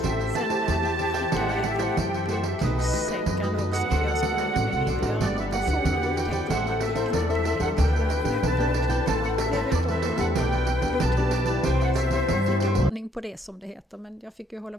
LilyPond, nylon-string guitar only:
\new Staff \with { instrumentName = "Nylon-string guitar" } { \time 4/4 \key a \dorian \tempo 4 = 93 << { <e' g' c''>8. <e' g' c''>8. <e' g' c''>8 <e' g' c''>8. <e' g' c''>8. <e' g' c''>16 r16 | <a dis' fis'>16 r16 <a dis' fis'>8 r16 <a dis' fis'>8. <a c' fis'>8 <a c' fis'>8 r16 <a c' fis'>8 <d' fis' b'>16~ | \key g \major <d' fis' b'>8 r16 <d' fis' b'>8 <d' fis' b'>8 <c' e' c''>4 <c' e' c''>8 <c' e' c''>8 <d' g' a'>16~ | <d' g' a'>8. <d' g' a'>8 <d' g' a'>8 <c' e' b'>4 <c' e' b'>8 <c' e' b'>8 <b d' g'>16~ |
<b d' g'>8. <b d' g'>8 <b d' g'>8 <e' g'>4 <b e' g'>8 <b e' g'>8 <fis a d'>16 | } \\ { a4 e4 a4 e4 | b,4 fis4 d4 a,4 | g4 d4 a4 e4 | d4 a,4 a4 e4 |
b,4 b,4 c4 g,4 | } >> }